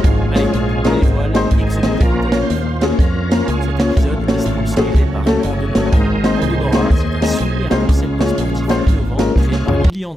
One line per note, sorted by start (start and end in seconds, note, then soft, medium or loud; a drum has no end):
0.03 0.46 G#1 loud
0.03 0.82 G#2 medium
0.03 0.98 F3 medium
0.03 0.98 G#3 soft
0.03 0.99 C#4 medium
0.03 0.99 F4 medium
0.03 0.98 G#4 medium
0.03 kick loud
0.03 closed hi-hat medium
0.36 0.48 G#3 medium
0.36 0.48 C#4 medium
0.36 0.48 F4 medium
0.36 0.49 C#5 medium
0.36 snare loud
0.36 closed hi-hat medium
0.53 0.95 A#1 medium
0.53 closed hi-hat medium
0.84 0.97 G#3 medium
0.84 0.97 C#4 medium
0.84 0.97 F4 medium
0.84 0.98 A#4 medium
0.84 snare medium
0.84 closed hi-hat medium
1.02 1.44 G#1 medium
1.02 1.80 G#2 medium
1.02 1.97 D#3 medium
1.02 1.97 G#3 medium
1.02 1.52 C4 medium
1.02 kick medium
1.02 closed hi-hat medium
1.34 1.46 G#3 medium
1.34 1.46 C4 medium
1.34 1.47 D#4 medium
1.34 1.47 C5 medium
1.34 snare medium
1.34 closed hi-hat medium
1.51 1.79 G#1 medium
1.51 1.98 C4 medium
1.51 1.98 D#4 medium
1.51 2.03 G#4 medium
1.51 kick medium
1.51 closed hi-hat medium
1.83 1.99 A1 medium
1.83 1.95 G#3 medium
1.83 1.95 C4 medium
1.83 1.96 D#4 medium
1.83 1.96 D#5 medium
1.83 snare loud
1.83 closed hi-hat medium
2.00 2.42 A#1 medium
2.00 2.78 A#2 medium
2.00 2.37 F3 soft
2.00 2.38 A#3 soft
2.00 2.38 C#4 medium
2.00 2.40 F4 medium
2.00 2.39 A#4 medium
2.00 kick loud
2.00 closed hi-hat medium
2.32 2.44 A#3 medium
2.32 2.44 C#4 medium
2.32 2.45 F4 medium
2.32 2.45 C#5 medium
2.32 snare loud
2.32 closed hi-hat medium
2.41 2.99 F4 medium
2.41 2.83 C5 loud
2.50 2.92 D#2 medium
2.50 closed hi-hat medium
2.81 2.93 A#3 medium
2.81 2.93 C#4 medium
2.81 2.94 F4 medium
2.81 2.94 G#4 medium
2.81 3.00 C#5 medium
2.81 snare medium
2.81 closed hi-hat medium
2.99 3.41 F2 medium
2.99 3.47 C#4 medium
2.99 3.47 F4 medium
2.99 3.50 A#4 loud
2.99 kick medium
2.99 closed hi-hat medium
3.30 3.42 A#3 medium
3.30 3.42 C#4 medium
3.30 3.43 F4 medium
3.30 3.43 A#4 medium
3.30 snare medium
3.30 closed hi-hat medium
3.48 3.90 C#2 medium
3.48 3.94 C#4 medium
3.48 3.94 F4 medium
3.48 3.94 G#4 medium
3.48 closed hi-hat medium
3.79 3.91 A#3 medium
3.79 3.91 C#4 medium
3.79 3.92 F4 medium
3.79 3.92 C#5 medium
3.79 snare loud
3.79 closed hi-hat medium
3.97 4.39 A1 medium
3.97 4.74 A2 medium
3.97 4.76 A3 medium
3.97 4.77 C#4 soft
3.97 4.91 F4 medium
3.97 kick loud
3.97 closed hi-hat medium
4.27 4.40 A3 medium
4.27 4.40 C#4 medium
4.27 4.40 F#4 medium
4.27 4.41 C#5 medium
4.27 snare loud
4.27 closed hi-hat medium
4.46 4.73 G#1 medium
4.46 closed hi-hat medium
4.76 4.92 A1 medium
4.76 5.89 F#3 soft
4.76 4.89 A3 medium
4.76 5.89 A3 soft
4.76 4.89 C#4 medium
4.76 5.43 C#4 medium
4.76 4.90 F#4 medium
4.76 4.90 G#4 medium
4.76 snare loud
4.76 closed hi-hat medium
4.94 5.36 C#2 medium
4.94 kick medium
4.94 closed hi-hat medium
5.26 5.38 A3 medium
5.26 5.38 C#4 medium
5.26 5.39 F#4 medium
5.26 5.39 A4 medium
5.26 snare medium
5.26 closed hi-hat medium
5.39 5.44 G4 medium
5.43 5.71 F#1 medium
5.43 5.90 C#4 medium
5.43 5.95 G#4 medium
5.43 closed hi-hat medium
5.75 5.90 G1 medium
5.75 5.87 A3 medium
5.75 5.87 C#4 medium
5.75 5.87 F#4 medium
5.75 5.88 C#5 medium
5.75 snare loud
5.75 closed hi-hat medium
5.92 6.35 G#1 medium
5.92 6.69 G#2 medium
5.92 6.73 D#3 soft
5.92 6.73 G#3 soft
5.92 6.73 C4 medium
5.92 6.33 D#4 medium
5.92 6.35 A#4 medium
5.92 kick loud
5.92 closed hi-hat loud
6.23 6.36 G#3 medium
6.23 6.36 C4 medium
6.23 6.36 D#4 medium
6.23 6.37 C5 medium
6.23 snare loud
6.23 closed hi-hat medium
6.34 6.91 D#4 medium
6.34 6.91 G#4 medium
6.34 6.75 C5 medium
6.42 6.83 C2 medium
6.42 closed hi-hat medium
6.72 6.89 D#3 soft
6.72 6.85 G#3 medium
6.72 6.90 G#3 soft
6.72 6.85 C4 medium
6.72 6.90 C4 soft
6.72 6.86 D#4 medium
6.72 6.86 C5 medium
6.72 6.90 C#5 medium
6.72 snare loud
6.72 closed hi-hat medium
6.90 7.32 D#2 medium
6.90 7.22 D#4 medium
6.90 7.21 G#4 medium
6.90 7.24 C5 loud
6.90 kick medium
6.90 closed hi-hat medium
7.21 7.34 G#3 medium
7.21 7.34 C4 medium
7.21 7.85 C4 medium
7.21 7.34 D#4 medium
7.21 7.85 D#4 medium
7.21 7.68 G#4 loud
7.21 7.35 D#5 medium
7.21 snare medium
7.21 closed hi-hat medium
7.38 7.67 B1 medium
7.38 closed hi-hat medium
7.70 7.87 C2 medium
7.70 7.82 G#3 medium
7.70 8.69 G#3 soft
7.70 7.83 C4 medium
7.70 8.70 C#4 soft
7.70 7.83 D#4 medium
7.70 9.15 F4 medium
7.70 7.83 C5 medium
7.70 snare loud
7.70 closed hi-hat medium
7.88 8.31 C#2 loud
7.88 8.66 C#3 medium
7.88 kick loud
7.88 closed hi-hat medium
8.19 8.32 G#3 medium
8.19 8.32 C#4 medium
8.19 8.33 F4 medium
8.19 8.33 C#5 medium
8.19 snare loud
8.19 closed hi-hat medium
8.38 8.80 A#1 medium
8.38 closed hi-hat medium
8.68 8.98 F3 soft
8.68 8.80 G#3 medium
8.68 8.99 G#3 soft
8.68 8.81 C#4 medium
8.68 8.99 C#4 medium
8.68 8.81 F4 medium
8.68 8.82 C5 medium
8.68 snare medium
8.68 closed hi-hat medium
8.87 9.28 G#1 medium
8.87 kick medium
8.87 closed hi-hat medium
9.17 9.30 G#3 medium
9.17 9.30 C#4 medium
9.17 9.30 F4 medium
9.17 9.31 A#4 medium
9.17 snare medium
9.17 closed hi-hat medium
9.36 9.63 C2 medium
9.36 9.82 C#4 medium
9.36 9.82 F4 medium
9.36 9.82 G#4 medium
9.36 kick medium
9.36 snare soft
9.52 snare medium
9.67 9.83 C#2 medium
9.67 9.79 G#3 medium
9.67 9.79 C#4 medium
9.67 9.80 F4 medium
9.67 9.80 C#5 medium
9.67 floor tom medium
9.80 9.85 C5 medium
9.84 9.90 F#1 medium
9.84 9.90 C#4 medium
9.84 9.90 F#4 medium
9.84 9.90 A#4 medium
9.84 kick loud
9.84 crash medium